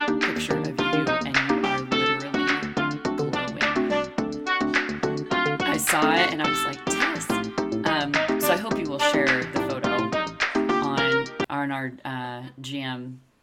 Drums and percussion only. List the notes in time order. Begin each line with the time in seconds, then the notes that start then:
0.08 closed hi-hat
0.22 clap, closed hi-hat
0.36 closed hi-hat
0.51 kick, closed hi-hat
0.65 closed hi-hat
0.79 kick, closed hi-hat
0.93 closed hi-hat
1.07 kick, closed hi-hat
1.21 closed hi-hat
1.35 clap, closed hi-hat
1.49 closed hi-hat
1.64 open hi-hat
1.78 closed hi-hat
1.92 kick, closed hi-hat
2.06 closed hi-hat
2.20 closed hi-hat
2.34 kick, closed hi-hat
2.48 clap, closed hi-hat
2.63 closed hi-hat
2.77 kick, closed hi-hat
2.91 closed hi-hat
3.05 kick, closed hi-hat
3.19 closed hi-hat
3.33 kick, closed hi-hat
3.48 closed hi-hat
3.62 clap, closed hi-hat
3.76 closed hi-hat
3.90 open hi-hat
4.04 closed hi-hat
4.18 kick, closed hi-hat
4.32 closed hi-hat
4.47 closed hi-hat
4.61 closed hi-hat
4.75 clap, closed hi-hat
4.89 closed hi-hat
5.03 kick, closed hi-hat
5.17 closed hi-hat
5.31 kick, closed hi-hat
5.46 closed hi-hat
5.60 kick, closed hi-hat
5.74 closed hi-hat
5.88 clap, closed hi-hat
6.02 closed hi-hat
6.16 open hi-hat
6.31 closed hi-hat
6.45 kick, closed hi-hat
6.59 closed hi-hat
6.73 closed hi-hat
6.87 kick, closed hi-hat
7.01 clap, closed hi-hat
7.16 closed hi-hat
7.30 kick, closed hi-hat
7.44 closed hi-hat
7.58 kick, closed hi-hat
7.72 closed hi-hat
7.86 kick, closed hi-hat
8.01 closed hi-hat
8.15 clap, closed hi-hat
8.28 closed hi-hat
8.43 open hi-hat
8.57 closed hi-hat
8.71 kick, closed hi-hat
8.85 closed hi-hat
8.99 closed hi-hat
9.13 closed hi-hat
9.28 clap, closed hi-hat
9.42 closed hi-hat
9.56 kick, closed hi-hat
9.70 closed hi-hat
9.84 kick, closed hi-hat
9.99 closed hi-hat
10.13 kick, closed hi-hat
10.27 closed hi-hat
10.41 clap, closed hi-hat
10.55 closed hi-hat
10.69 open hi-hat
10.83 closed hi-hat
10.98 kick, closed hi-hat
11.12 closed hi-hat
11.26 closed hi-hat
11.40 kick, closed hi-hat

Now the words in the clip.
picture of you, and you are literally glowing. Gosh. I saw it and I was like, Tess. Um, so I hope you will share the photo. On on our uh, GM